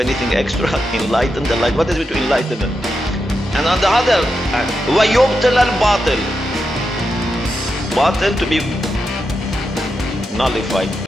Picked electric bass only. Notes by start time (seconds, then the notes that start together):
0.07 C1
0.30 C1
0.53 C1
0.76 A#1
0.99 C1
1.22 C1
1.45 C1
1.68 C1
2.15 G#1
2.38 muted picked electric bass stroke
2.61 C1
2.84 D#1
3.06 C1
3.30 C1
3.53 C1
3.76 D#1
4.22 F1
4.45 C1
4.69 G1
5.15 G#1
5.61 G1
5.84 A#1
6.07 C1
6.54 D#1
6.77 G#1
6.99 A#1
7.45 C1
7.68 G1
7.80 C1
7.92 C1
8.03 C1
8.14 D1
8.26 C1
8.37 D#1
8.48 C1
8.60 C1
8.72 C1
8.84 C1
8.95 A#1
9.07 C2
9.19 C1
9.29 C1
9.41 C1
9.53 C1
9.65 C1
9.77 G#1
9.89 C1
10.00 F1
10.12 C1
10.24 muted picked electric bass stroke
10.35 C1
10.46 G1
10.57 C1
10.69 C1
10.81 C1
10.92 C1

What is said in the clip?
anything extra? enlighten the light. What is it to enlighten? And on the other, وَيُبْتِلَ uh, الْبَاطِل Batil to be nullified.